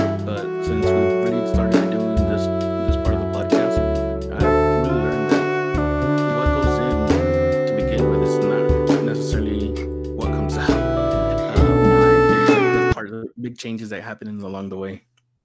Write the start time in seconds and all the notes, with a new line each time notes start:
Already playing: G2 E3 G3 E4 F#4 A4 E5
0.00 E4
0.19 closed hi-hat
0.36 F4, closed hi-hat
0.43 F#4
0.64 E2, closed hi-hat
0.80 F#2 F#3 F#4 A4, closed hi-hat
0.85 C#5 E5
1.10 closed hi-hat
1.26 muted fretless electric bass stroke, closed hi-hat
1.32 E4
1.54 F#3, kick, closed hi-hat
1.59 E4
1.72 snare, clap, closed hi-hat
2.00 closed hi-hat
2.17 F#2, kick, closed hi-hat
2.44 closed hi-hat
2.61 closed hi-hat
2.88 kick
3.05 F#2, kick, closed hi-hat
3.33 closed hi-hat
3.50 F#3 F#4 A4 C#5 E5, snare, clap, closed hi-hat
3.55 E4
3.77 D2, kick
3.95 C#2, closed hi-hat
4.21 closed hi-hat
4.38 D2 D3 D4 F#4, kick, closed hi-hat
4.43 A4 C5 E5
4.69 snare
4.84 closed hi-hat
4.89 F#4
5.12 muted fretless electric bass stroke, snare, closed hi-hat
5.29 snare, clap, closed hi-hat
5.74 D2 D4, kick, closed hi-hat
6.02 D3, closed hi-hat
6.18 closed hi-hat
6.46 kick, closed hi-hat
6.62 D3 D4 F#4 C5, muted fretless electric bass stroke, kick, closed hi-hat
6.67 F#5
6.91 D2, closed hi-hat
7.07 E2, snare, clap, closed hi-hat
7.12 C4
7.34 closed hi-hat
7.52 closed hi-hat
7.80 C2, closed hi-hat
7.96 D2 D3 D4 F#4 G4, closed hi-hat
8.00 B3 A4 B4
8.25 closed hi-hat
8.42 muted fretless electric bass stroke, closed hi-hat
8.69 D3, kick, snare, closed hi-hat
8.87 snare, clap, closed hi-hat
9.15 closed hi-hat
9.32 D2, kick, closed hi-hat
9.60 closed hi-hat
9.76 closed hi-hat
10.04 closed hi-hat
10.21 D2, closed hi-hat
10.26 E4 G4
10.49 F#4 A4, closed hi-hat
10.66 B1, snare, clap, closed hi-hat
10.70 E4 G4 B4
10.97 B4 D5
11.11 A1, closed hi-hat
11.38 closed hi-hat
11.55 B1 B2 B3 C#4 G#4, kick, closed hi-hat, muted conga, low conga
11.60 D4 A4
11.84 closed hi-hat, high conga
12.01 closed hi-hat, muted conga
12.29 snare, closed hi-hat, high conga
12.46 F#4, snare, clap, closed hi-hat
12.74 muted fretless electric bass stroke, closed hi-hat